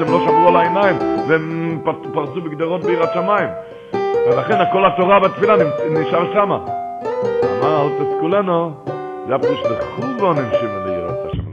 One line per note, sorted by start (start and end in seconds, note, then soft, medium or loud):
0.06 0.57 C3 medium
0.06 0.26 C4 medium
0.06 0.26 A4 loud
0.28 0.45 C4 medium
0.28 0.45 A4 medium
0.47 0.61 C4 medium
0.47 0.64 A4 loud
0.62 0.94 G3 medium
0.62 0.81 E4 medium
0.62 0.81 G4 medium
0.82 0.99 E4 medium
0.82 0.99 G4 loud
0.95 1.16 G3 soft
1.00 1.18 E4 medium
1.00 1.17 G4 medium
1.16 1.67 G3 medium
1.16 1.73 G4 loud
1.50 2.25 E4 soft
1.70 2.22 G3 medium
2.04 2.61 G4 soft
2.26 2.77 C3 medium
2.26 2.85 C5 medium
2.62 2.83 A#4 soft
2.82 3.33 G3 medium
2.82 3.02 A#4 medium
2.82 3.02 D5 loud
3.03 3.57 E5 loud
3.17 4.12 A#4 soft
3.38 3.88 G3 medium
3.71 3.93 C5 soft
3.93 4.43 G3 medium
3.93 4.12 G4 loud
4.14 4.31 A#4 medium
4.31 4.49 D5 loud
4.47 4.98 G2 medium
4.52 5.23 F5 loud
5.02 5.53 G3 medium
5.24 5.41 D5 loud
5.37 5.90 B3 medium
5.43 5.60 A#4 loud
5.57 6.08 D3 medium
5.57 5.77 D5 loud
5.78 5.96 A#4 medium
5.91 7.00 B3 soft
5.95 6.50 G4 loud
6.11 6.63 G3 medium
6.67 7.18 G2 medium
6.67 7.06 F5 medium
7.01 7.41 B3 soft
7.01 7.23 B4 loud
7.06 7.24 D5 loud
7.22 7.73 G3 medium
7.22 7.41 G4 medium
7.22 7.42 A#4 medium
7.42 7.60 B3 medium
7.42 7.60 G4 loud
7.62 8.16 G4 loud
7.77 8.28 D3 medium
8.11 8.86 D4 soft
8.32 8.83 G3 medium
8.87 9.38 D3 medium
8.87 9.41 D4 medium
8.87 10.31 F#4 medium
8.87 9.43 C5 medium
9.42 9.93 D4 medium
9.42 9.61 C5 loud
9.64 9.81 D5 loud
9.81 9.99 C5 loud
9.97 10.49 D3 medium
10.02 10.18 D5 loud
10.19 10.36 C5 loud
10.32 10.86 F#4 soft
10.36 10.52 D5 medium
10.52 11.03 D4 medium
10.52 11.33 D5 loud
10.87 11.06 F#4 medium
11.08 11.33 C3 medium
11.08 11.33 G4 medium